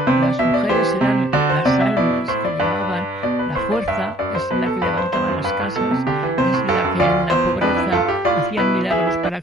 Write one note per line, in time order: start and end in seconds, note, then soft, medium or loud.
0.00 0.67 D4 medium
0.07 0.27 C3 loud
0.07 0.23 C5 medium
0.22 0.38 D5 medium
0.39 0.59 B2 medium
0.39 0.54 E5 medium
0.54 0.70 D5 medium
0.69 0.90 E3 medium
0.69 1.31 G4 medium
0.69 1.31 C5 medium
1.01 1.21 C3 medium
1.33 1.53 D3 medium
1.33 1.95 F#4 medium
1.33 1.49 D5 medium
1.49 1.65 C5 medium
1.65 1.85 C3 medium
1.65 1.81 D5 medium
1.81 1.96 E5 medium
1.97 2.16 B2 medium
1.97 2.58 E4 medium
1.97 2.16 D5 medium
2.28 2.48 A2 medium
2.28 2.44 C5 medium
2.45 2.60 D5 medium
2.60 3.21 G2 medium
2.60 3.22 D4 medium
2.60 3.21 B4 medium
3.23 3.43 B2 medium
3.23 3.39 D5 medium
3.39 3.55 B4 medium
3.55 3.75 A2 medium
3.55 3.71 C5 medium
3.72 3.87 D5 medium
3.88 4.07 G2 medium
3.88 4.07 E5 medium
4.19 4.38 F#2 medium
4.19 4.34 D5 medium
4.35 4.50 C5 medium
4.51 4.70 B2 medium
4.51 4.66 B4 medium
4.66 4.81 A4 medium
4.82 5.01 G2 medium
4.82 4.97 B4 medium
4.98 5.11 C5 medium
5.13 5.28 E2 medium
5.13 5.32 C5 medium
5.28 5.44 F#2 medium
5.44 5.60 G2 medium
5.44 5.64 B4 medium
5.60 5.75 A2 medium
5.76 5.91 B2 medium
5.76 5.95 A4 medium
5.91 6.07 C3 medium
6.07 6.22 D3 medium
6.07 6.26 G4 medium
6.23 6.38 E3 medium
6.38 6.53 C3 medium
6.38 6.58 C5 medium
6.54 6.69 A2 medium
6.69 6.84 G2 medium
6.69 6.88 A4 medium
6.84 7.00 F#2 medium
6.99 7.19 D2 medium
6.99 7.61 F4 medium
6.99 7.19 D5 medium
7.30 7.50 E2 medium
7.30 7.50 C5 medium
7.61 7.81 F2 medium
7.61 7.78 D4 medium
7.61 7.81 B4 medium
7.77 7.93 E4 medium
7.92 8.13 G2 medium
7.92 8.09 F4 medium
7.92 8.13 A4 medium
8.08 8.25 G4 medium
8.25 8.45 A2 medium
8.25 8.45 F4 medium
8.25 8.46 D5 medium
8.57 8.78 B2 medium
8.57 8.78 E4 medium
8.57 8.78 B4 medium
8.90 9.30 E3 medium
8.90 9.07 G#4 medium
8.90 9.30 E5 medium
9.07 9.23 E4 medium
9.23 9.30 D4 medium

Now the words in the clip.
las mujeres eran las almas que llevaban la fuerza, es la que levantaban las casas, es la que en la pobreza hacían milagros para